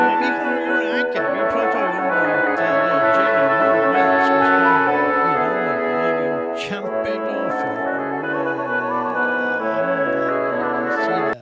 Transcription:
Already playing: E2 E4 A5
0.20 E2 B3 B4 G#5
0.44 B3 B4
0.67 E2 B3 B4
0.92 B3 B4
1.15 A2 E4 A4 C#5 E5
1.27 C#4 C#5 D5
1.39 E4 A4 E5
1.51 C#4 C#5
1.62 E4 A4 F#5
1.75 C#4 C#5 G#5
1.87 E4 A4 A5
1.99 C#4 C#5 F#5
2.09 G#2 E4 B4 G#5
2.22 D4 G#4
2.33 E4 B4
2.44 D4 G#4 F#5
2.56 A2 E4 A4 C#5 E5
2.68 C#4 C#5
2.80 E4 A4
2.92 C#4 C#5
3.02 E4 A4 B4
3.13 C#4 C#5
3.26 E4 A4
3.37 C#4 C#5
3.48 E4 A4
3.61 C#4 C#5
3.72 E4 A4
3.83 C#4 C#5
3.93 F#2 C#4 A4 C#5 F#5
4.05 E5
4.17 F#5
4.40 B4 G#5
4.54 A5
4.64 B5
4.76 G#5
4.87 D2 D4 A4 F#5
5.11 C#4
5.35 E2 B3 G#4 E5
6.81 A2 A3 E4 F#4 C#5
7.29 G#2 C#4 E4
7.51 D4 A4 F#5
7.74 F#2 C#4 A4 E5
7.86 F#4 D5
7.99 G#4 E5
8.10 A4 F#5
8.21 E2 C#4 E4 B4 G#5
8.34 C#5 A5
8.45 B4 G#5
8.56 C#5 A5
8.66 F#2 B3 B4 G#5
8.70 E4
8.78 C#5 A5
8.89 D5 B5
9.01 C#5 A5
9.11 G#2 B3 B4 G#5
9.58 A2 A3 E4 C#5
9.82 C#4
10.06 B2 F#4
10.28 G#4 E5
10.52 D3 B3 E4 C#5
10.62 D4 B4
10.74 E4 C#5
10.85 F#4 D5
10.96 C#3 A3 A4 E5
11.07 A4 F#5
11.18 G#4 E5
11.28 A4

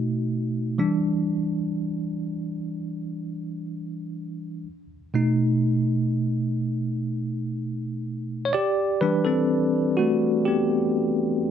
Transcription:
Already playing: B2 A3 D#4
0.78 E3 G3 D4
5.14 B2 A3 D#4
8.45 C#5
8.53 G4 D5
9.01 E3 G3 D4 B4
9.25 C4 A4
9.97 A3 F#4
10.45 B3 G4

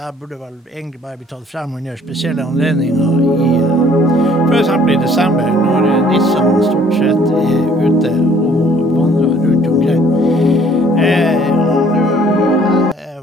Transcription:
1.97 E3 G#3 B3 C#4 G#4
5.37 F#3 C4 D#4 G#4
7.08 E3 B3 G#4
8.78 G#3 C#4
12.18 F#3 C4 D#4

